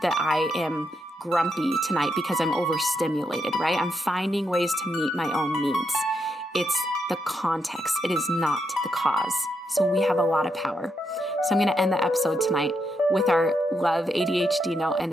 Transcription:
0.11 0.29 D6 loud
0.31 0.49 B5 medium
0.51 1.27 D6 medium
1.32 1.49 E6 medium
1.52 1.69 D6 medium
1.72 2.00 E6 loud
2.02 2.11 D6 medium
2.12 2.30 C#6 medium
2.32 2.50 B5 medium
2.52 2.70 C#6 medium
2.73 3.29 B5 medium
3.33 3.51 D6 loud
3.53 3.71 B5 medium
3.73 4.50 D6 medium
4.53 4.71 E6 medium
4.74 4.92 D6 medium
4.94 5.22 F#6 medium
5.24 5.33 D6 medium
5.34 5.52 C#6 medium
5.54 5.72 B5 medium
5.74 5.92 C#6 loud
5.95 6.51 A5 medium
6.55 6.73 D6 loud
6.75 6.93 B5 medium
6.95 7.72 D6 medium
7.76 7.94 E6 medium
7.96 8.14 D6 medium
8.16 8.44 E6 loud
8.46 8.55 D6 medium
8.56 8.74 C#6 medium
8.76 8.94 B5 medium
8.97 9.14 C#6 medium
9.17 9.74 B5 medium
9.77 9.95 D5 loud
9.97 10.15 B4 medium
10.18 10.94 D5 medium
10.98 11.16 E5 medium
11.18 11.36 D5 medium
11.38 11.67 F#5 medium
11.69 11.77 D5 medium
11.79 11.96 C#5 medium
11.99 12.17 B4 medium
12.19 12.37 C#5 medium
12.39 12.96 A4 medium
12.99 13.17 D5 loud
13.19 13.37 B4 medium
13.39 14.16 D5 medium
14.20 14.38 E5 medium
14.40 14.58 D5 medium
14.60 14.89 E5 loud
14.91 15.00 D5 medium

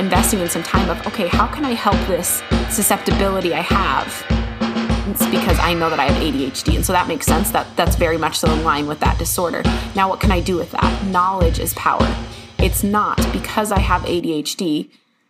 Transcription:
0.15 kick loud
0.15 snare loud
0.15 ride loud
0.15 tambourine loud
0.46 ride medium
0.74 kick loud
0.74 snare loud
0.74 ride loud
1.04 ride medium
1.32 kick loud
1.32 snare loud
1.32 ride loud
1.32 tambourine loud
1.63 ride medium
1.92 kick loud
1.92 snare loud
1.92 ride loud
2.22 ride medium
2.52 kick loud
2.52 snare loud
2.52 ride medium
2.52 tambourine medium
2.81 ride medium
3.10 kick loud
3.10 snare loud
3.10 ride medium
3.41 ride medium
3.70 kick loud
3.70 snare loud
3.70 ride loud
3.70 tambourine medium
4.00 ride medium
4.30 kick loud
4.30 snare medium
4.60 snare medium
4.75 snare medium
4.89 kick loud
4.89 snare medium
4.89 tambourine loud
5.20 snare loud
5.34 snare loud
5.49 kick loud
5.49 crash loud
5.49 tambourine medium
5.80 tambourine soft
6.09 kick loud
6.09 snare loud
6.09 open hi-hat medium
6.09 tambourine medium
6.39 tambourine medium
6.67 kick loud
6.67 open hi-hat medium
6.67 tambourine soft
6.98 tambourine medium
7.28 kick loud
7.28 snare loud
7.28 open hi-hat medium
7.28 tambourine medium
7.57 tambourine medium
7.86 kick loud
7.86 open hi-hat medium
7.86 tambourine medium
8.17 tambourine soft
8.45 kick loud
8.45 snare loud
8.45 open hi-hat medium
8.45 tambourine loud
8.77 tambourine medium
9.04 kick loud
9.04 open hi-hat medium
9.04 tambourine soft
9.36 tambourine medium
9.64 kick loud
9.64 snare loud
9.64 open hi-hat medium
9.64 tambourine loud
9.95 tambourine medium
10.23 kick loud
10.23 open hi-hat medium
10.23 tambourine medium
10.54 tambourine soft
10.82 kick loud
10.82 snare loud
10.82 open hi-hat medium
10.82 tambourine medium
11.13 tambourine medium
11.41 kick loud
11.41 open hi-hat medium
11.41 tambourine soft
11.72 tambourine medium
11.99 kick loud
11.99 snare loud
11.99 open hi-hat medium
11.99 tambourine medium
12.32 tambourine medium
12.59 kick loud
12.59 open hi-hat medium
12.59 tambourine medium
12.90 tambourine soft
13.18 kick loud
13.18 snare loud
13.18 open hi-hat medium
13.18 tambourine medium
13.48 tambourine medium
13.76 kick loud
13.76 open hi-hat medium
13.76 tambourine soft
14.07 tambourine medium

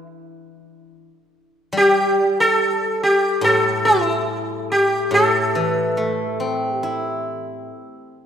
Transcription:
0.00 0.92 E3 medium
1.73 4.26 G3 medium
1.77 2.40 G4 medium
2.40 3.03 A4 medium
3.03 3.44 G4 medium
3.41 5.10 A2 medium
3.41 3.87 A4 medium
3.85 4.72 E4 medium
4.72 5.14 G4 medium
5.11 7.68 A2 medium
5.11 6.75 A4 medium
5.55 7.26 E3 soft
5.97 7.69 A3 soft
6.40 8.13 C4 soft
6.75 7.66 G4 medium
6.83 8.25 E4 soft

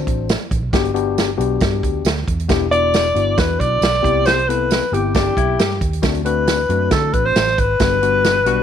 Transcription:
0.00 0.32 C4 medium
0.00 0.32 D4 medium
0.00 0.35 F#4 medium
0.00 0.33 C5 medium
0.07 0.35 A1 medium
0.07 kick medium
0.07 closed hi-hat medium
0.29 snare loud
0.29 closed hi-hat medium
0.29 tambourine medium
0.51 0.60 A1 medium
0.51 kick medium
0.51 closed hi-hat medium
0.62 0.73 B1 medium
0.73 1.36 G1 loud
0.73 0.91 B3 medium
0.73 0.90 D4 medium
0.73 0.90 F#4 medium
0.73 0.91 G4 medium
0.73 kick loud
0.73 snare loud
0.73 closed hi-hat medium
0.73 tambourine medium
0.85 closed hi-hat soft
0.94 1.29 B3 medium
0.94 1.29 D4 medium
0.94 1.30 F#4 medium
0.94 1.30 G4 medium
0.94 closed hi-hat medium
1.18 snare medium
1.18 closed hi-hat medium
1.18 tambourine medium
1.37 1.58 B1 medium
1.37 2.08 B3 medium
1.37 2.08 D4 medium
1.37 2.08 F#4 medium
1.37 2.08 G4 medium
1.37 closed hi-hat medium
1.61 1.83 G2 medium
1.61 kick loud
1.61 snare loud
1.61 closed hi-hat medium
1.61 tambourine medium
1.83 2.02 D2 medium
1.83 kick medium
1.83 closed hi-hat medium
2.05 2.24 D2 medium
2.05 snare loud
2.05 closed hi-hat medium
2.05 tambourine medium
2.17 snare soft
2.28 2.46 E2 medium
2.28 kick medium
2.28 closed hi-hat medium
2.40 closed hi-hat medium
2.49 3.12 E1 loud
2.49 2.66 B3 medium
2.49 2.67 D4 medium
2.49 2.67 E4 medium
2.49 2.67 G4 medium
2.49 kick loud
2.49 snare loud
2.49 closed hi-hat medium
2.49 tambourine medium
2.71 3.06 B3 medium
2.71 3.06 D4 medium
2.71 3.06 E4 medium
2.71 3.06 F#4 medium
2.71 3.40 D5 loud
2.71 closed hi-hat medium
2.94 snare loud
2.94 closed hi-hat medium
2.94 tambourine medium
3.15 3.35 G1 medium
3.15 3.85 B3 medium
3.15 3.85 D4 medium
3.15 3.85 E4 medium
3.15 3.85 F#4 medium
3.15 closed hi-hat medium
3.38 3.57 E2 medium
3.38 3.61 B4 medium
3.38 kick loud
3.38 snare loud
3.38 closed hi-hat medium
3.38 tambourine medium
3.60 3.79 B1 medium
3.60 4.28 D5 loud
3.60 kick medium
3.60 closed hi-hat medium
3.81 4.01 B1 medium
3.81 snare loud
3.81 closed hi-hat medium
3.81 tambourine medium
3.94 snare soft
4.02 4.80 C2 medium
4.02 4.39 B3 medium
4.02 4.39 C4 medium
4.02 4.39 E4 medium
4.02 4.39 G4 medium
4.02 kick medium
4.02 closed hi-hat medium
4.26 4.50 C5 medium
4.26 snare loud
4.26 closed hi-hat medium
4.26 tambourine medium
4.39 closed hi-hat soft
4.48 4.83 B3 medium
4.48 4.84 C4 medium
4.48 4.84 E4 medium
4.48 4.84 A4 medium
4.48 4.95 B4 loud
4.48 closed hi-hat medium
4.71 snare loud
4.71 closed hi-hat medium
4.71 tambourine medium
4.92 5.30 G1 medium
4.92 5.63 B3 medium
4.92 5.63 C4 medium
4.92 5.63 E4 medium
4.92 5.63 G4 medium
4.92 5.15 G4 medium
4.92 closed hi-hat medium
5.15 5.36 D4 medium
5.15 5.78 G4 medium
5.15 kick loud
5.15 snare loud
5.15 closed hi-hat medium
5.15 tambourine medium
5.37 5.56 B1 medium
5.37 5.58 E4 medium
5.37 kick medium
5.37 closed hi-hat medium
5.59 5.78 G2 medium
5.59 6.01 G4 medium
5.59 snare loud
5.59 closed hi-hat medium
5.59 tambourine medium
5.70 snare soft
5.81 6.00 D#2 medium
5.81 kick medium
5.81 closed hi-hat medium
5.93 closed hi-hat medium
6.02 6.66 D2 loud
6.02 6.20 A3 medium
6.02 6.20 C4 medium
6.02 6.21 D4 medium
6.02 6.20 F#4 medium
6.02 kick loud
6.02 snare loud
6.02 closed hi-hat medium
6.02 tambourine medium
6.15 closed hi-hat soft
6.25 6.60 A3 medium
6.25 6.60 C4 medium
6.25 6.60 D4 medium
6.25 6.61 F#4 medium
6.25 6.88 B4 loud
6.25 closed hi-hat medium
6.47 snare loud
6.47 closed hi-hat medium
6.47 tambourine medium
6.69 6.88 F#2 medium
6.69 7.39 A3 medium
6.69 7.39 C4 medium
6.69 7.40 D4 medium
6.69 7.40 F#4 medium
6.69 closed hi-hat medium
6.91 7.10 D3 loud
6.91 7.15 A4 medium
6.91 kick loud
6.91 snare loud
6.91 closed hi-hat medium
6.91 tambourine medium
7.13 7.33 A1 medium
7.13 7.27 B4 medium
7.13 kick medium
7.13 closed hi-hat medium
7.26 7.61 C5 loud
7.36 7.55 A1 medium
7.36 snare loud
7.36 closed hi-hat medium
7.36 tambourine medium
7.47 snare soft
7.58 7.77 G#1 medium
7.58 8.62 B4 loud
7.58 kick medium
7.58 closed hi-hat medium
7.80 8.46 G1 medium
7.80 7.98 G3 medium
7.80 7.98 B3 medium
7.80 7.98 D4 medium
7.80 7.98 F#4 medium
7.80 kick loud
7.80 snare loud
7.80 closed hi-hat medium
7.80 tambourine medium
8.02 8.37 G3 medium
8.02 8.37 B3 medium
8.02 8.38 D4 medium
8.02 8.38 F#4 medium
8.02 closed hi-hat medium
8.24 snare loud
8.24 closed hi-hat medium
8.24 tambourine medium
8.46 8.62 B1 medium
8.46 8.62 G3 medium
8.46 8.62 B3 medium
8.46 8.62 D4 medium
8.46 8.62 F#4 medium
8.46 closed hi-hat medium

